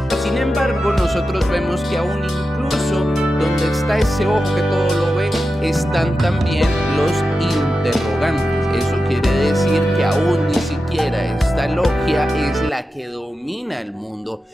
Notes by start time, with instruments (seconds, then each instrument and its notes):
Already playing: grand piano C3 C4 E4 G4 E5, tonewheel organ C4 C5
0.10 fingered electric bass C#2, grand piano C#3 A#3 E4 G4 C#5, tonewheel organ G3 C#4 E4 A#4, cross-stick, closed hi-hat, tambourine
0.55 saxophone section C#5, closed hi-hat
0.77 saxophone section E5
0.97 saxophone section E5, kick, closed hi-hat, tambourine
1.41 fingered electric bass D2, grand piano D3 B3 D4 G4 C#5, tonewheel organ G3 B3 D4 B4, kick, closed hi-hat
1.49 grand piano D5
1.84 closed hi-hat, tambourine
2.29 closed hi-hat, tambourine
2.71 fingered electric bass D2, grand piano D3 A3 D4 F4 D5, tonewheel organ F#3 A3 D4 G#4, cross-stick, closed hi-hat, tambourine
2.78 grand piano F#4, tonewheel organ A4
3.16 saxophone section A4, closed hi-hat
3.38 saxophone section F#4 A4 C5
3.58 closed hi-hat, tambourine
4.01 fingered electric bass G1, grand piano G2 B3 D4 G4 D5, tonewheel organ G3 B3 D4 B4, saxophone section D4 G4 B4, kick, closed hi-hat
4.45 closed hi-hat, tambourine
4.89 cross-stick, closed hi-hat, tambourine
5.32 fingered electric bass D2, snare, tambourine
5.75 high tom
5.97 mid tom
6.19 mid tom, tambourine
6.41 floor tom
6.61 fingered electric bass G1, grand piano G2 B3 E4 G4 D5, tonewheel organ E3 B3 D4 G4, kick, crash
6.65 saxophone section B3 E4 G4
7.08 closed hi-hat
7.31 saxophone section A4
7.50 saxophone section A4, snare, closed hi-hat
7.92 fingered electric bass E1, saxophone section B3 E4, snare, closed hi-hat
7.97 saxophone section G4
8.37 fingered electric bass F1, closed hi-hat
8.81 fingered electric bass F#1, closed hi-hat
9.23 fingered electric bass G1, grand piano G2 F#3 G3 E4 D5, tonewheel organ E3 B3 D4 E4, saxophone section D4 E4, kick, closed hi-hat
9.28 saxophone section B4
9.68 closed hi-hat
10.11 closed hi-hat
10.54 fingered electric bass E1, snare, closed hi-hat
10.98 fingered electric bass A#1, grand piano G5, closed hi-hat
11.41 fingered electric bass B1, grand piano E5, kick, closed hi-hat
11.83 fingered electric bass C2, tonewheel organ C3 E3 D4 A#4, grand piano C3 B3 E4 B4 D5, saxophone section B3 E4, kick, closed hi-hat
11.88 saxophone section G4, tonewheel organ B4
12.29 closed hi-hat
12.52 saxophone section A4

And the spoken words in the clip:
Sin embargo, nosotros vemos que aún incluso donde está ese ojo que todo lo ve, están también los interrogantes. Eso quiere decir que aún ni siquiera esta logia es la que domina el mundo,